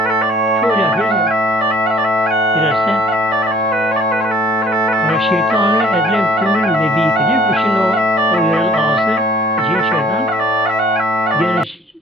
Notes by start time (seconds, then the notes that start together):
Already playing: A2 A3
0.05 B4
0.09 A4
0.22 D5
0.30 C#5
0.63 E5
0.69 D5
0.93 G#5
0.97 E5 F#5
1.11 F#5
1.27 E5 G#5
1.61 D5
1.71 E5
1.86 F#5
1.91 E5
1.98 D5
2.04 E5
2.27 G#5
2.31 F#5
2.71 E5
3.08 F#5
3.12 E5
3.32 D5
3.42 E5
3.46 D5
3.52 C#5
3.72 B4
3.91 C#5
3.96 D5
4.01 C#5
4.11 B4
4.20 B4 C#5
4.31 A4
4.62 C#5
4.66 B4
4.72 A4
4.88 B4
4.92 A4
5.09 C#5 E5
5.50 D5 E5
5.80 E5 F#5
5.93 F#5
6.05 F#5 G#5
6.14 E5
6.37 F#5
6.42 D5 E5
6.55 E5
6.63 G#5
6.68 F#5
6.74 E5
7.16 F#5
7.53 E5 G#5
7.93 E5 F#5
8.17 D5
8.34 C#5 E5
8.53 C#5 E5
8.74 D5 E5
8.98 E5
9.17 C#5
9.58 A4
9.74 B4
9.79 A4
9.92 D5
9.99 C#5
10.28 F#5
10.32 E5
10.39 D5
10.66 E5 F#5
10.79 F#5
10.96 E5 G#5
11.27 F#5
11.31 D5
11.41 E5
11.57 F#5